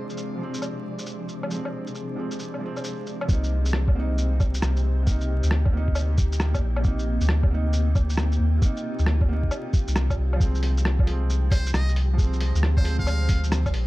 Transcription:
Already playing: felt piano C3 F3 G#3 C4, ambient pad C3 F3 G#3 C4 G#4 C5, synth texture D4 D5
0.10 shaker
0.17 shaker
0.35 felt piano C3 F3
0.40 felt piano G#3 C4
0.54 shaker
0.62 low woodblock, shaker
0.99 shaker
1.06 shaker
1.29 shaker
1.43 felt piano C3, low woodblock
1.49 felt piano F3 G#3, shaker
1.54 felt piano C4
1.65 low woodblock
1.87 shaker
1.95 shaker
2.16 felt piano C3 F3 G#3 C4
2.31 shaker
2.39 shaker
2.54 felt piano C3, low woodblock
2.60 felt piano F3 G#3
2.66 felt piano C4
2.77 low woodblock, shaker
2.84 shaker
3.07 shaker
3.21 felt piano C3, low woodblock
3.28 sub bass C2, felt piano A#3, ambient pad D#4, synth texture G4 G5, kick, shaker
3.32 felt piano D#4
3.37 ambient pad A#3
3.44 shaker
3.65 ambient pad G4, shaker
3.73 cross-stick
3.88 felt piano C3, kick, low woodblock
3.95 felt piano A#3
4.00 felt piano D#4
4.18 shaker
4.40 kick, low woodblock, shaker
4.54 shaker
4.62 sub bass C2, cross-stick, shaker
4.77 shaker
5.03 felt piano C3 A#3
5.07 felt piano D#4, kick, shaker
5.21 shaker
5.43 sub bass D2, shaker
5.51 cross-stick
5.65 felt piano C3, kick, low woodblock
5.73 felt piano A#3
5.77 felt piano D#4
5.88 kick
5.95 low woodblock, shaker
6.18 kick, shaker
6.32 shaker
6.40 cross-stick, shaker
6.54 kick, low woodblock, shaker
6.62 sub bass A#1
6.76 felt piano C3, low woodblock
6.82 felt piano A#3, ambient pad F4, kick, shaker
6.88 felt piano D#4
6.99 shaker
7.20 sub bass D2, shaker
7.29 cross-stick
7.43 felt piano C3, kick, low woodblock
7.50 felt piano A#3 D#4
7.73 shaker
7.95 kick, low woodblock, shaker
8.10 shaker
8.17 cross-stick, shaker
8.32 shaker
8.39 sub bass D#2
8.57 felt piano C3
8.62 felt piano A#3, kick, shaker
8.66 felt piano D#4
8.77 shaker
8.99 sub bass D2, shaker
9.06 cross-stick
9.21 felt piano C3, kick, low woodblock
9.29 felt piano A#3
9.33 felt piano D#4
9.43 kick
9.51 low woodblock, shaker
9.73 kick, shaker
9.87 sub bass C2, shaker
9.96 cross-stick, shaker
10.10 kick, low woodblock, shaker
10.17 sub bass C2
10.33 felt piano F3, low woodblock
10.39 sub bass C2, ambient pad F3, felt piano G#3, kick, shaker
10.44 felt piano C4
10.55 shaker
10.60 ambient pad G#3, open hi-hat
10.69 ambient pad C4
10.77 shaker
10.85 cross-stick
10.95 ambient pad C5
10.99 felt piano F3, kick, low woodblock
11.07 felt piano G#3, open hi-hat
11.11 felt piano C4
11.30 shaker
11.51 muted trumpet C5, kick, open hi-hat, low woodblock, shaker
11.67 shaker
11.73 sub bass C2, muted trumpet D#5, cross-stick, shaker
11.89 shaker
11.96 open hi-hat
12.13 felt piano F3
12.18 felt piano G#3 C4, kick, shaker
12.33 shaker
12.40 open hi-hat
12.55 sub bass D2, shaker
12.63 cross-stick
12.77 felt piano F3, muted trumpet C5, kick, low woodblock
12.84 felt piano G#3, open hi-hat
12.88 felt piano C4
12.99 muted trumpet F5, kick
13.07 low woodblock, shaker
13.29 kick, open hi-hat, shaker
13.44 shaker
13.52 cross-stick, shaker
13.66 kick, low woodblock, shaker
13.73 sub bass A#1, open hi-hat

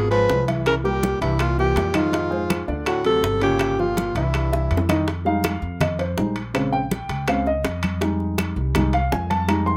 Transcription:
Already playing: upright bass G#1, baritone saxophone B2, alto saxophone G#4
0.11 baritone saxophone F3, grand piano G#3 G#4 B4, alto saxophone B4, high conga, high timbale
0.29 upright bass C2, high bongo, low bongo, high conga, low timbale
0.48 grand piano E3 E4 E5, high conga, high timbale
0.66 baritone saxophone C#3, alto saxophone A#4, high bongo, high conga, high timbale, claves
0.84 baritone saxophone A#2, grand piano G3 G4 A#4, alto saxophone G4, high bongo, high conga
1.03 high bongo, high conga, high timbale
1.21 upright bass C2, baritone saxophone G2, grand piano E3 E4 E5, alto saxophone E4, high bongo, high timbale
1.39 baritone saxophone A#2, alto saxophone F4, high bongo, high conga, high timbale, claves
1.58 baritone saxophone A#2, grand piano E3 E4 E5, alto saxophone G4, high bongo, high conga
1.76 upright bass F2, high bongo, low bongo, high conga, high timbale, low timbale
1.94 baritone saxophone G#2, grand piano D#3 D#4 D#5, alto saxophone F4, high conga, high timbale, claves
2.12 grand piano D#3 D#4 D#5, high bongo, high conga, high timbale
2.30 grand piano G#3 G#4 C5, high conga
2.50 high bongo, high conga, high timbale, claves
2.68 upright bass D2, grand piano D3 D4 D5, high conga
2.86 baritone saxophone A2, alto saxophone F#4, high bongo, high conga, high timbale, claves
3.05 baritone saxophone C3, grand piano F#3 F#4 A4, alto saxophone A4, high conga, high timbale
3.23 upright bass G1, high bongo, low bongo, high conga
3.42 baritone saxophone A#2, grand piano C#3 C#4 C#5, alto saxophone G4, high timbale
3.59 high bongo, high conga, high timbale, claves
3.79 baritone saxophone A#2, grand piano F3 F4 G4, alto saxophone F4, high bongo, high conga
3.97 high bongo, high conga, high timbale
4.15 upright bass C2, baritone saxophone G2, grand piano E3 E4 E5, alto saxophone E4, high bongo, high timbale
4.34 high bongo, high conga, high timbale, claves
4.52 grand piano E3 E4 E5, high bongo, high conga
4.71 upright bass F2, high conga, high timbale, low timbale
4.77 low bongo
4.89 grand piano D#3 D#4 D#5, low bongo, high conga, high timbale, claves
5.08 high bongo, high timbale
5.25 grand piano G3 G#3 D#4 F5, high conga
5.44 high bongo, high conga, high timbale, claves
5.62 upright bass F2, high conga
5.81 grand piano D#5, high bongo, high conga, low conga, high timbale, claves
5.99 grand piano C5, high conga, high timbale
6.17 upright bass A#1, grand piano G3 G#3 D#4, high bongo, low bongo, high conga
6.36 high timbale
6.54 grand piano C#3 G#3 C4, high bongo, high conga, high timbale, claves
6.73 grand piano G5, high bongo, high conga
6.91 high bongo, high conga, high timbale
7.09 upright bass C#2, high bongo, high timbale
7.28 grand piano C#3 G#3 C4 F5, high bongo, high conga, high timbale, claves
7.46 grand piano D#5, high bongo, high conga
7.64 upright bass F2, high bongo, low bongo, high conga, high timbale
7.83 high conga, high timbale, claves
8.01 grand piano G3 G#3 D#4, high bongo, high conga, high timbale
8.20 high conga
8.38 high bongo, high conga, high timbale, claves
8.56 upright bass C2, high conga
8.75 grand piano G3 G#3 D#4, high bongo, high conga, low conga, high timbale, claves
8.93 grand piano F5, high conga, high timbale
9.12 upright bass F2, grand piano G#5, high bongo, low bongo, high conga, low timbale
9.30 grand piano A5, high conga, high timbale
9.48 grand piano G3 G#3 D#4 A#5, high bongo, high conga, high timbale, claves
9.66 grand piano C6, high bongo, high conga

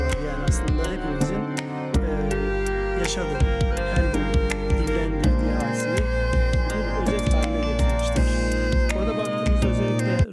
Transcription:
Already playing: felt piano D3 C4 D#4 F#4, clean electric guitar D3 C4, alto saxophone C5, analog synth pad C5 F#5 D6
0.11 808-style bass D1, clean electric guitar F#3, finger snap, closed hi-hat
0.48 808-style bass D1, clean electric guitar A#3, kick
0.68 clean electric guitar C4, kick
0.84 clean electric guitar F#3, closed hi-hat
1.20 felt piano D3 C4 D#4 A4, clean electric guitar C4, closed hi-hat
1.57 clean electric guitar D#4, finger snap, closed hi-hat
1.93 808-style bass G1, clean electric guitar G2, felt piano G3 D4 F4 A#4, analog synth pad A#4 F5 G5, kick, closed hi-hat
2.31 clean electric guitar G2, alto saxophone G4, closed hi-hat
2.66 clean electric guitar A#3, closed hi-hat
3.04 clean electric guitar F3, alto saxophone A#4, finger snap, closed hi-hat
3.35 alto saxophone C5
3.40 808-style bass G1, clean electric guitar A#3, alto saxophone A#4, kick
3.61 kick
3.71 alto saxophone B4
3.77 clean electric guitar F3, alto saxophone C5, closed hi-hat
3.96 808-style bass G1, kick
4.13 felt piano G3 D4 F4 G#4, clean electric guitar A#3, alto saxophone A#4, closed hi-hat
4.22 felt piano A#4
4.34 808-style bass G1, kick
4.50 clean electric guitar D4, finger snap, closed hi-hat
4.70 808-style bass G1, kick
4.87 clean electric guitar A#3, alto saxophone A#4, closed hi-hat
5.23 808-style bass A#1, felt piano A#2 G#3 D4 C5, clean electric guitar A#2, alto saxophone C5, analog synth pad D5 G#5 C6, kick, closed hi-hat
5.60 clean electric guitar C4, closed hi-hat
5.80 closed hi-hat
5.97 808-style bass A#1, clean electric guitar G#3, finger snap, closed hi-hat
6.33 808-style bass A#1, clean electric guitar C4, kick
6.53 kick
6.70 808-style bass G#1, clean electric guitar G#3, closed hi-hat
7.06 felt piano A#2 G#3 D4 C5, clean electric guitar A#3, alto saxophone D5, closed hi-hat
7.19 closed hi-hat
7.26 808-style bass A#1, clean electric guitar C4, kick
7.31 closed hi-hat
7.43 clean electric guitar C4, felt piano F5, finger snap, closed hi-hat
7.63 clean electric guitar D4
7.79 808-style bass A#1, clean electric guitar C4, felt piano A#5, kick, closed hi-hat
7.89 closed hi-hat
7.99 closed hi-hat
8.08 closed hi-hat
8.15 808-style bass A#1, felt piano A#2 G#3 D#4 C5, clean electric guitar A#2, analog synth pad C3 G#3 A#3 D#4, alto saxophone C5, kick, closed hi-hat, crash
8.52 clean electric guitar G#3, closed hi-hat
8.72 808-style bass A#1, kick
8.89 clean electric guitar D#4, synth pluck D#5, alto saxophone D#5, finger snap, closed hi-hat
9.25 clean electric guitar G#3, closed hi-hat
9.46 808-style bass A#1, finger snap, kick
9.62 felt piano A#2 G#3 D#4 C5, 808-style bass A#2, clean electric guitar D#4, alto saxophone D5, kick, closed hi-hat
9.99 clean electric guitar C4, alto saxophone C5, closed hi-hat
10.19 808-style bass D2, kick

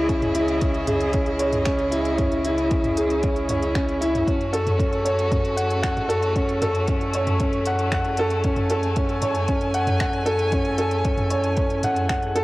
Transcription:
Already playing: sub bass C#2, string quartet C#3 C#4 E4 G#4 D#5, grand piano C#4 E4 G#4 C#5
0.08 grand piano C#4, kick, closed hi-hat
0.22 closed hi-hat, mid tom
0.35 grand piano E4, closed hi-hat
0.48 closed hi-hat
0.61 grand piano C#4, kick, closed hi-hat
0.74 closed hi-hat
0.87 grand piano G#4, closed hi-hat, mid tom
1.00 closed hi-hat
1.13 grand piano C#4, kick, closed hi-hat
1.26 closed hi-hat
1.39 grand piano C#5, closed hi-hat
1.53 closed hi-hat, mid tom
1.65 grand piano C#4, finger snap, kick, closed hi-hat
1.79 closed hi-hat
1.91 grand piano E4, closed hi-hat
2.05 closed hi-hat
2.18 grand piano C#4, kick, closed hi-hat, mid tom
2.32 closed hi-hat
2.45 grand piano E4, closed hi-hat
2.58 closed hi-hat
2.71 grand piano C#4, kick, closed hi-hat
2.84 closed hi-hat, mid tom
2.97 grand piano G#4, closed hi-hat
3.10 closed hi-hat
3.23 grand piano C#4, kick, closed hi-hat
3.36 closed hi-hat
3.49 grand piano C#5, closed hi-hat, mid tom
3.62 closed hi-hat
3.75 grand piano C#4, finger snap, kick, closed hi-hat
3.89 closed hi-hat
4.01 grand piano E4, closed hi-hat
4.15 closed hi-hat, mid tom
4.27 sub bass F#2, string quartet A3 F#4, grand piano C#4, kick, closed hi-hat
4.41 closed hi-hat
4.53 grand piano A4, closed hi-hat
4.67 closed hi-hat, mid tom
4.78 grand piano C#4, kick, closed hi-hat
4.93 closed hi-hat
5.05 grand piano C#5, closed hi-hat
5.19 closed hi-hat
5.31 grand piano C#4, kick, closed hi-hat, mid tom
5.45 closed hi-hat
5.57 grand piano F#5, closed hi-hat
5.70 closed hi-hat
5.83 grand piano F#5, finger snap, kick, closed hi-hat
5.97 closed hi-hat, mid tom
6.09 grand piano A4, closed hi-hat
6.22 closed hi-hat
6.35 grand piano C#4, kick, closed hi-hat
6.49 closed hi-hat
6.62 grand piano A4, closed hi-hat, mid tom
6.75 closed hi-hat
6.88 grand piano C#4, kick, closed hi-hat
7.01 closed hi-hat
7.13 grand piano C#5, closed hi-hat
7.27 closed hi-hat, mid tom
7.40 grand piano C#4, kick, closed hi-hat
7.53 closed hi-hat
7.66 grand piano F#5, closed hi-hat
7.79 closed hi-hat
7.92 grand piano F#5, finger snap, kick, closed hi-hat, mid tom
8.05 closed hi-hat
8.17 grand piano A4, closed hi-hat
8.30 closed hi-hat
8.43 grand piano C#4, string quartet G#5, kick, closed hi-hat
8.56 closed hi-hat, mid tom
8.70 grand piano A4, closed hi-hat
8.83 closed hi-hat
8.96 grand piano C#4, kick, closed hi-hat
9.09 closed hi-hat
9.22 grand piano C#5, closed hi-hat, mid tom
9.35 closed hi-hat
9.48 grand piano C#4, kick, closed hi-hat
9.61 closed hi-hat
9.74 grand piano F#5, closed hi-hat
9.87 closed hi-hat, mid tom
10.00 grand piano F#5, finger snap, kick, closed hi-hat
10.13 closed hi-hat
10.26 grand piano A4, closed hi-hat
10.39 closed hi-hat
10.52 grand piano C#4, kick, closed hi-hat, mid tom
10.65 closed hi-hat
10.78 grand piano A4, closed hi-hat
10.91 closed hi-hat
11.05 grand piano C#4, kick, closed hi-hat
11.18 closed hi-hat, mid tom
11.31 grand piano C#5, closed hi-hat
11.44 closed hi-hat
11.57 grand piano C#4, kick, closed hi-hat
11.70 closed hi-hat
11.83 grand piano F#5, closed hi-hat, mid tom
11.96 closed hi-hat
12.09 grand piano F#5, finger snap, kick, closed hi-hat
12.23 closed hi-hat
12.35 grand piano A4, closed hi-hat

